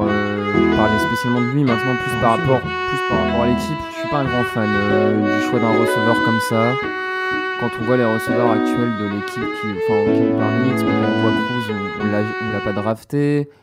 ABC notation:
X:1
M:4/4
L:1/16
Q:1/4=93
K:E
V:1 name="Viola"
F2 G2 B4 G2 F6 | F4 E4 E2 F2 F3 z | F2 G2 B4 G2 F6 | F4 D4 F2 G2 A3 z |
F2 G2 B4 G2 F6 |]
V:2 name="Steel-string acoustic guitar"
[E,,E,G,]2 z [E,,E,G,B,EF]3 [E,,E,G,]2 z2 [E,,E,G,]2 z [E,,E,G,]2 z | [E,,E,G,]2 z [E,,E,G,B,EF]3 [E,,E,G,]2 z2 [E,,E,G,]2 z [E,,E,G,] [B,DFc]2- | [B,DFc]3 [B,DFc]3 [B,D]2 z2 [B,D]2 z [B,D]2 z | [B,D]2 z [B,DFc]3 D2 z2 [B,D]2 z [B,D] [A,,A,B,CE]2- |
[A,,A,B,CE]3 [A,,A,B,CE]3 [A,,A,]2 z2 [A,,A,]2 z [A,,A,]2 z |]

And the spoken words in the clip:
euh, parler spécialement de lui maintenant. Plus Un par receveur. rapport, plus par rapport à l'équipe, je suis pas un grand fan euh, du choix d'un receveur comme ça. Quand on voit les receveurs actuels de l'équipe, qui, enfin, ok, on perd Nix, mais quand on voit Cruz, on, on l'a, on l'a pas drafté.